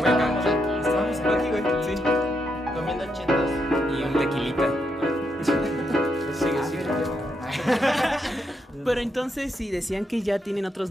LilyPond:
<<
  \new Staff \with { instrumentName = "Upright piano" } { \time 4/4 \key gis \minor \tempo 4 = 67 << { r2. b''16 gis''16 fis''16 dis''16~ | dis''16 r2. r8. | r1 | } \\ { <b dis' fis' b'>8 <b dis' fis' gis'>8 <b dis' fis' b'>8 <b dis' fis' b'>8 <b dis' fis' b'>8 <b dis' fis' b'>8 r4 | <cis' e' gis' b'>8 <cis' e' gis' ais'>8 <cis' e' gis' ais'>8 <cis' e' gis' cis''>8 <cis' e' gis' b'>8 <cis' e' gis' b'>8 <cis' e' gis' b'>8 <cis' e' gis' b'>8 | <b dis' gis' b'>1 | } >> }
  \new Staff \with { instrumentName = "Upright piano" } { \clef bass \time 4/4 \key gis \minor <b,, b,>1 | <cis, cis>1 | gis,,1 | }
>>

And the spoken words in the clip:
no estábamos aquí, güey. Estábamos aquí, güey. Aquí sí. mismo. Comiendo chetos. Y un tequilita. Pero sigue, ah, sigue. Miren, ya me acordé. Pero entonces, si decían que ya tienen otros